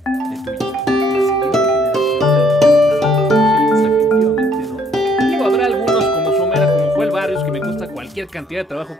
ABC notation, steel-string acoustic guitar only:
X:1
M:4/4
L:1/16
Q:1/4=111
K:C
V:1 name="Steel-string acoustic guitar"
z4 G2 G4- G e3 c2 | d3 d3 G2 A6 z2 | z4 G2 G4- G e e4 | d12 z4 |]